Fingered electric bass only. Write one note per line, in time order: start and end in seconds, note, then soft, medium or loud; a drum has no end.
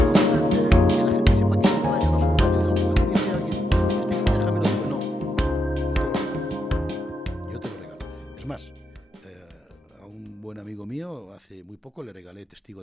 0.52 muted fingered electric bass stroke soft
0.72 0.86 F2 medium
1.11 muted fingered electric bass stroke soft
1.27 1.57 G2 loud
2.03 2.39 D#2 medium
2.39 3.00 F2 loud
3.52 muted fingered electric bass stroke soft
3.72 3.86 F2 medium
4.11 muted fingered electric bass stroke soft
4.27 4.74 G#2 medium
5.39 6.00 C#2 loud
6.51 muted fingered electric bass stroke soft
6.71 6.85 D#2 medium
7.09 muted fingered electric bass stroke soft
7.26 7.57 F2 medium
8.01 8.31 C2 medium
8.38 8.99 C2 medium
9.51 muted fingered electric bass stroke soft
9.71 9.85 D#2 medium
9.89 10.19 A#1 medium
10.46 10.60 C2 medium
10.84 10.98 C#2 medium
11.00 11.17 G#1 medium
11.21 11.35 A#1 medium